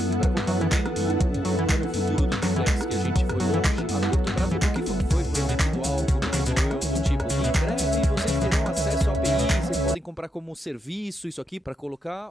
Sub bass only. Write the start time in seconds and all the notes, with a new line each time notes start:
0.00 F#2
0.47 F#2
0.96 F#2
1.34 F#2
1.45 F#2
1.94 F#2
2.42 F#2
2.91 F#2
3.30 F#2
3.40 F#2
3.89 F#2
4.38 F#2
4.86 F#1
5.25 C#2
5.35 C#2
5.84 C#2
6.33 C#2
6.82 C#2
7.20 C#2
7.30 C#2
7.79 C#2
8.28 C#2
8.77 C#2
9.15 C#2
9.25 C#2
9.74 C#2